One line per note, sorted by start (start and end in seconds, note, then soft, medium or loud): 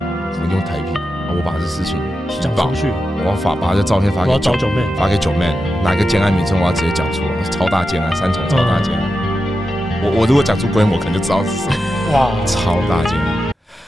0.00 0.91 D#2 medium
0.00 1.35 F3 medium
0.00 4.93 G3 medium
0.00 1.35 B3 medium
0.00 1.48 B3 medium
0.00 1.37 F4 medium
0.00 0.49 G4 medium
0.00 0.95 F5 medium
0.50 1.84 G4 medium
0.94 1.37 D2 medium
0.94 4.45 D#4 medium
0.94 4.04 D#5 medium
1.39 2.70 D#2 medium
1.39 4.94 A#3 medium
1.39 4.94 C4 medium
1.39 4.94 D#4 medium
1.39 4.94 G4 medium
1.84 2.73 G4 medium
2.29 3.62 C5 medium
2.29 4.90 D#5 medium
2.73 3.59 D#2 medium
2.73 4.07 G4 medium
3.18 5.20 A#3 medium
3.63 4.49 D#2 medium
3.63 4.98 C5 medium
4.08 4.98 G4 medium
4.53 4.95 D2 medium
4.53 5.20 D#4 medium
4.53 5.92 C5 medium
4.98 5.61 D#2 loud
4.98 8.52 F3 medium
4.98 8.52 G3 medium
4.98 13.52 A#3 medium
4.98 6.75 F4 medium
4.98 6.09 G4 medium
4.98 7.59 F5 medium
5.20 5.65 A#3 medium
5.43 5.87 D4 medium
5.65 6.29 D#2 loud
5.65 6.31 A#3 medium
5.87 6.54 D4 medium
5.87 6.77 A#4 medium
6.10 6.77 G4 medium
6.32 6.74 D2 medium
6.32 6.99 A#3 medium
6.54 7.21 D4 medium
6.76 8.07 D#2 loud
6.76 8.65 D#3 medium
6.76 12.10 G4 medium
6.76 7.88 G4 medium
6.76 7.70 A#4 medium
6.99 7.43 A#3 medium
7.21 7.66 D4 medium
7.44 8.10 A#3 medium
7.66 8.33 D4 medium
7.66 8.11 F5 loud
7.88 8.56 G4 medium
8.11 8.53 F1 medium
8.11 8.78 A#3 medium
8.11 8.57 D#5 loud
8.33 9.00 D4 medium
8.56 9.20 G1 loud
8.56 10.34 G2 medium
8.56 13.52 F3 medium
8.56 12.10 G3 medium
8.56 9.67 G4 medium
8.56 10.32 D5 medium
8.78 9.23 A#3 medium
9.01 9.44 D4 medium
9.23 9.87 G1 medium
9.23 9.90 A#3 medium
9.46 10.12 D4 medium
9.68 10.35 G4 medium
9.90 10.33 F1 medium
9.90 10.57 A#3 medium
10.13 10.79 D4 medium
10.35 11.65 G1 loud
10.35 12.14 G2 medium
10.35 11.46 G4 medium
10.58 11.02 A#3 medium
10.80 11.24 D4 medium
10.80 12.55 A#5 medium
11.02 11.69 A#3 medium
11.25 11.90 D4 medium
11.47 12.14 G4 medium
11.69 12.12 G#1 medium
11.69 12.36 A#3 medium
11.69 13.01 C5 medium
11.92 12.23 D4 medium
12.14 12.78 A#1 loud
12.14 13.52 A#2 medium
12.14 13.52 G#3 medium
12.14 13.52 D#4 medium
12.14 13.52 G#4 medium
12.14 13.25 G#4 medium
12.37 12.80 G#3 medium
12.59 13.03 D#4 medium
12.81 13.45 A#1 loud
12.81 13.47 G#3 medium
13.04 13.52 D#4 medium
13.04 13.52 A#4 medium
13.26 13.52 G#4 medium
13.48 13.52 G#1 medium
13.48 13.52 G#3 medium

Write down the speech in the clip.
怎么用台币？啊？我把这事情提报出去，我要发把这照片发给九妹，发给九妹，哪个建案名称我要直接讲出来，超大建案，三重超大建案。我我如果讲出规模，可能就知道是什么。哇，超大建案，